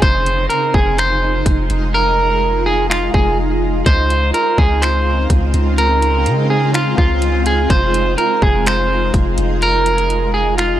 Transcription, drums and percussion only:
0.02 kick loud
0.02 closed hi-hat medium
0.26 closed hi-hat medium
0.50 closed hi-hat medium
0.74 kick loud
0.98 finger snap loud
0.98 closed hi-hat medium
1.46 kick medium
1.46 closed hi-hat medium
1.70 closed hi-hat medium
2.91 finger snap loud
3.14 kick medium
3.86 kick loud
3.86 closed hi-hat medium
4.10 closed hi-hat medium
4.34 closed hi-hat medium
4.58 kick loud
4.82 finger snap loud
4.82 closed hi-hat medium
5.30 kick medium
5.30 closed hi-hat medium
5.54 closed hi-hat medium
5.78 closed hi-hat medium
6.02 closed hi-hat medium
6.26 closed hi-hat medium
6.74 finger snap loud
6.74 closed hi-hat medium
6.98 kick medium
7.22 closed hi-hat medium
7.46 closed hi-hat medium
7.70 kick loud
7.70 closed hi-hat medium
7.94 closed hi-hat medium
8.18 closed hi-hat medium
8.42 kick loud
8.66 finger snap loud
8.66 closed hi-hat medium
9.14 kick medium
9.14 closed hi-hat medium
9.38 closed hi-hat medium
9.62 closed hi-hat medium
9.86 closed hi-hat medium
9.98 closed hi-hat medium
10.10 closed hi-hat medium
10.58 finger snap loud
10.58 closed hi-hat medium

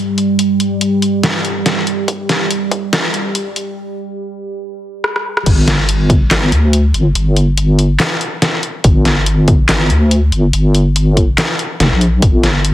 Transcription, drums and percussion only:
0.18 closed hi-hat medium
0.39 closed hi-hat medium
0.60 closed hi-hat medium
0.81 closed hi-hat medium
1.02 closed hi-hat medium
1.23 snare loud
1.23 closed hi-hat medium
1.45 closed hi-hat medium
1.66 snare medium
1.66 closed hi-hat medium
1.87 closed hi-hat medium
2.08 kick loud
2.08 closed hi-hat medium
2.29 snare medium
2.29 closed hi-hat soft
2.51 closed hi-hat medium
2.71 kick loud
2.71 closed hi-hat medium
2.93 snare loud
2.93 closed hi-hat medium
3.14 closed hi-hat medium
3.35 closed hi-hat medium
3.56 closed hi-hat medium
5.04 cross-stick medium
5.16 cross-stick medium
5.37 cross-stick medium
5.46 kick loud
5.46 closed hi-hat medium
5.46 crash loud
5.68 snare medium
5.68 closed hi-hat medium
5.89 closed hi-hat medium
6.10 kick loud
6.10 closed hi-hat medium
6.31 snare loud
6.31 clap medium
6.31 closed hi-hat medium
6.52 closed hi-hat medium
6.73 closed hi-hat medium
6.94 closed hi-hat medium
7.15 closed hi-hat medium
7.36 closed hi-hat medium
7.58 closed hi-hat medium
7.79 closed hi-hat medium
8.00 snare loud
8.00 clap loud
8.00 closed hi-hat medium
8.21 closed hi-hat medium
8.42 snare medium
8.42 closed hi-hat medium
8.63 closed hi-hat medium
8.84 kick loud
8.84 closed hi-hat medium
9.05 snare medium
9.05 closed hi-hat soft
9.26 closed hi-hat medium
9.48 kick loud
9.48 closed hi-hat medium
9.69 snare loud
9.69 clap medium
9.69 closed hi-hat medium
9.90 closed hi-hat soft
10.11 closed hi-hat medium
10.32 closed hi-hat soft
10.53 closed hi-hat medium
10.75 closed hi-hat medium
10.96 closed hi-hat medium
11.17 kick medium
11.17 closed hi-hat medium
11.38 snare loud
11.38 clap medium
11.38 closed hi-hat medium
11.59 closed hi-hat soft
11.80 snare medium
11.80 closed hi-hat medium
12.01 closed hi-hat soft
12.22 kick loud
12.22 closed hi-hat medium
12.43 snare medium
12.43 closed hi-hat medium
12.65 closed hi-hat medium

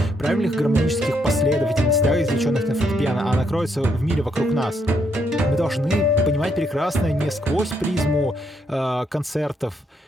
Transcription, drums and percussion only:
0.23 riq soft
0.23 darbuka tek medium
0.23 frame drum medium
0.75 riq medium
0.75 darbuka dum medium
0.75 frame drum medium
1.01 riq soft
1.01 frame drum medium
1.15 riq soft
1.27 riq medium
1.27 darbuka dum medium
1.27 frame drum medium
1.53 riq soft
1.53 darbuka ka soft
1.65 darbuka ka soft
1.77 riq medium
1.77 darbuka dum medium
1.77 frame drum medium
2.02 riq medium
2.02 darbuka dum medium
2.02 frame drum medium
2.29 riq soft
2.29 darbuka tek medium
2.29 frame drum medium
2.80 riq medium
2.80 darbuka dum medium
2.80 frame drum medium
3.06 riq soft
3.06 darbuka tek medium
3.06 frame drum medium
3.20 riq soft
3.32 riq medium
3.32 darbuka dum loud
3.32 frame drum medium
3.58 riq soft
3.58 darbuka ka soft
3.71 darbuka ka soft
3.84 riq medium
3.84 darbuka dum loud
3.84 frame drum medium
4.10 riq medium
4.10 frame drum medium
4.36 riq soft
4.36 darbuka tek medium
4.36 frame drum medium
4.87 riq medium
4.87 darbuka dum medium
4.87 frame drum loud
5.13 riq soft
5.13 darbuka tek medium
5.13 frame drum medium
5.27 riq soft
5.39 riq medium
5.39 darbuka dum loud
5.39 frame drum medium
5.65 riq soft
5.65 darbuka ka soft
5.92 riq medium
5.92 darbuka dum medium
5.92 frame drum medium
6.17 riq medium
6.17 darbuka dum medium
6.17 frame drum medium
6.43 riq soft
6.43 darbuka tek medium
6.43 frame drum medium
6.95 riq medium
6.95 darbuka dum medium
6.95 frame drum loud
7.20 riq soft
7.20 darbuka tek medium
7.20 frame drum medium
7.33 riq soft
7.33 darbuka ka soft
7.46 riq medium
7.46 darbuka tek medium
7.46 frame drum medium
7.59 riq medium
7.59 darbuka ka medium
7.71 riq medium
7.71 darbuka tek medium
7.84 riq medium
7.84 darbuka ka medium
7.97 riq medium
7.97 darbuka dum medium
7.97 frame drum medium

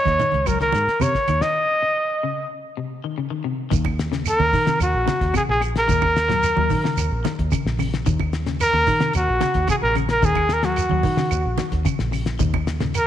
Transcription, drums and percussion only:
0.05 kick medium
0.05 snare soft
0.05 closed hi-hat soft
0.05 high conga medium
0.19 closed hi-hat soft
0.19 low conga medium
0.19 shekere soft
0.32 closed hi-hat soft
0.32 high conga medium
0.46 kick medium
0.46 closed hi-hat medium
0.46 high conga soft
0.46 claves medium
0.46 shekere medium
0.60 snare soft
0.60 closed hi-hat soft
0.72 snare soft
0.72 closed hi-hat medium
0.72 high conga medium
0.72 shekere soft
0.88 snare soft
0.88 closed hi-hat soft
1.00 closed hi-hat medium
1.00 high conga medium
1.00 claves medium
1.00 shekere medium
1.15 kick medium
1.15 snare soft
1.15 closed hi-hat soft
1.28 closed hi-hat medium
1.28 high conga medium
1.28 claves medium
1.28 shekere soft
1.41 snare medium
3.71 kick medium
3.71 closed hi-hat medium
3.71 high conga soft
3.71 low conga medium
3.71 shekere medium
3.85 kick medium
3.85 high conga medium
3.85 claves medium
3.99 snare medium
3.99 closed hi-hat medium
3.99 shekere soft
4.13 snare medium
4.13 closed hi-hat medium
4.26 closed hi-hat medium
4.26 high conga soft
4.26 claves medium
4.26 shekere medium
4.40 high conga medium
4.53 kick medium
4.53 open hi-hat medium
4.53 low conga medium
4.53 shekere soft
4.67 snare medium
4.67 closed hi-hat medium
4.67 high conga medium
4.80 closed hi-hat medium
4.80 claves medium
4.80 shekere medium
5.07 snare medium
5.07 closed hi-hat medium
5.07 high conga loud
5.07 shekere soft
5.21 kick medium
5.21 snare soft
5.21 closed hi-hat soft
5.34 kick medium
5.34 closed hi-hat medium
5.34 high conga medium
5.34 claves medium
5.34 shekere medium
5.62 closed hi-hat medium
5.62 claves medium
5.62 shekere soft
5.76 snare medium
5.76 closed hi-hat soft
5.89 kick loud
5.89 closed hi-hat medium
5.89 high conga soft
5.89 low conga medium
5.89 shekere medium
6.02 kick medium
6.02 high conga medium
6.02 claves medium
6.17 snare medium
6.17 closed hi-hat medium
6.17 shekere soft
6.30 snare medium
6.30 closed hi-hat soft
6.30 low conga medium
6.43 snare soft
6.43 closed hi-hat medium
6.43 high conga soft
6.43 claves medium
6.43 shekere medium
6.57 high conga medium
6.70 kick medium
6.70 open hi-hat medium
6.70 low conga medium
6.70 shekere soft
6.85 snare medium
6.97 closed hi-hat medium
6.97 high conga soft
6.97 claves medium
6.97 shekere medium
7.25 snare medium
7.25 closed hi-hat medium
7.25 high conga loud
7.25 shekere soft
7.39 kick medium
7.39 closed hi-hat medium
7.52 kick medium
7.52 closed hi-hat medium
7.52 high conga medium
7.52 claves medium
7.52 shekere medium
7.66 snare medium
7.79 open hi-hat medium
7.79 high conga medium
7.79 claves medium
7.79 shekere soft
7.94 snare medium
7.94 closed hi-hat medium
8.06 kick medium
8.06 closed hi-hat medium
8.06 high conga soft
8.06 low conga medium
8.06 shekere medium
8.20 kick medium
8.20 high conga medium
8.20 claves medium
8.33 snare medium
8.33 closed hi-hat medium
8.33 shekere soft
8.46 snare medium
8.46 closed hi-hat medium
8.60 snare soft
8.60 closed hi-hat medium
8.60 high conga soft
8.60 claves medium
8.60 shekere medium
8.73 high conga medium
8.87 kick medium
8.87 open hi-hat medium
8.87 low conga medium
8.87 shekere soft
9.00 snare medium
9.00 closed hi-hat medium
9.00 high conga medium
9.13 closed hi-hat medium
9.13 high conga soft
9.13 claves medium
9.13 shekere medium
9.41 snare medium
9.41 closed hi-hat medium
9.41 high conga loud
9.41 shekere soft
9.54 kick medium
9.54 snare soft
9.54 closed hi-hat medium
9.68 kick medium
9.68 closed hi-hat medium
9.68 high conga medium
9.68 claves medium
9.68 shekere medium
9.95 closed hi-hat medium
9.95 high conga medium
9.95 claves medium
9.95 shekere soft
10.09 snare medium
10.09 closed hi-hat medium
10.22 kick medium
10.22 closed hi-hat medium
10.22 high conga soft
10.22 low conga medium
10.22 shekere medium
10.35 kick medium
10.35 high conga medium
10.35 claves medium
10.49 snare medium
10.49 closed hi-hat medium
10.49 shekere soft
10.63 snare medium
10.63 closed hi-hat medium
10.76 closed hi-hat medium
10.76 high conga soft
10.76 claves medium
10.76 shekere medium
10.89 high conga medium
11.03 kick medium
11.03 open hi-hat medium
11.03 low conga medium
11.03 shekere soft
11.17 snare medium
11.17 high conga medium
11.31 closed hi-hat medium
11.31 high conga soft
11.31 claves medium
11.31 shekere medium
11.58 snare medium
11.58 closed hi-hat medium
11.58 high conga loud
11.58 shekere soft
11.72 kick medium
11.72 snare soft
11.72 closed hi-hat medium
11.85 kick medium
11.85 closed hi-hat medium
11.85 high conga medium
11.85 claves medium
11.85 shekere medium
11.99 snare medium
12.13 open hi-hat medium
12.13 claves medium
12.13 shekere soft
12.26 snare medium
12.26 closed hi-hat medium
12.39 kick medium
12.39 closed hi-hat medium
12.39 high conga soft
12.39 low conga medium
12.39 shekere medium
12.54 kick medium
12.54 high conga medium
12.54 claves medium
12.67 snare medium
12.67 closed hi-hat medium
12.67 shekere soft
12.80 snare medium
12.80 closed hi-hat medium
12.80 low conga medium
12.94 closed hi-hat medium
12.94 high conga soft
12.94 claves medium
12.94 shekere medium

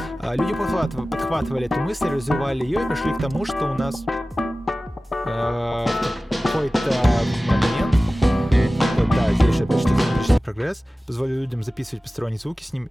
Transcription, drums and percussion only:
0.38 high conga medium
0.53 muted conga soft
0.69 high conga medium
0.83 muted conga soft
0.83 low conga medium
0.98 high conga medium
1.12 muted conga soft
1.42 muted conga soft
1.42 high conga medium
1.71 muted conga soft
2.02 high conga medium
2.32 low conga medium
2.61 muted conga soft
2.76 high conga medium
3.05 high conga medium
3.19 muted conga soft
3.19 low conga medium
3.35 high conga medium
3.79 muted conga soft
3.79 high conga medium
4.39 muted conga soft
4.39 high conga medium
5.86 snare medium
6.02 snare soft
6.31 snare medium
6.45 snare medium
6.74 snare medium
6.90 snare medium
7.04 kick loud
7.04 crash loud
7.04 low conga medium
7.34 closed hi-hat medium
7.50 high conga medium
7.63 snare loud
7.63 clap loud
7.63 closed hi-hat loud
7.79 high conga medium
7.92 kick loud
7.92 open hi-hat medium
7.92 muted conga soft
7.92 low conga medium
8.09 high conga medium
8.22 kick loud
8.22 closed hi-hat medium
8.22 muted conga soft
8.52 kick loud
8.52 open hi-hat medium
8.52 high conga medium
8.81 snare loud
8.81 clap medium
8.81 closed hi-hat loud
8.81 muted conga soft
8.81 high conga medium
9.12 open hi-hat medium
9.12 muted conga soft
9.12 high conga medium
9.12 low conga medium
9.41 kick loud
9.41 closed hi-hat medium
9.41 muted conga soft
9.41 low conga medium
9.71 closed hi-hat medium
9.85 high conga medium
9.99 snare loud
9.99 clap loud
9.99 closed hi-hat loud
10.15 high conga medium
10.29 kick loud
10.29 open hi-hat medium
10.29 low conga medium

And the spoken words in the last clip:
А, люди подхватывали эту мысль, развивали ее и пришли к тому, что у нас э, в какой-то момент вот, да, здесь же, опять же, технологический прогресс позволил людям записывать посторонние звуки, с, ним,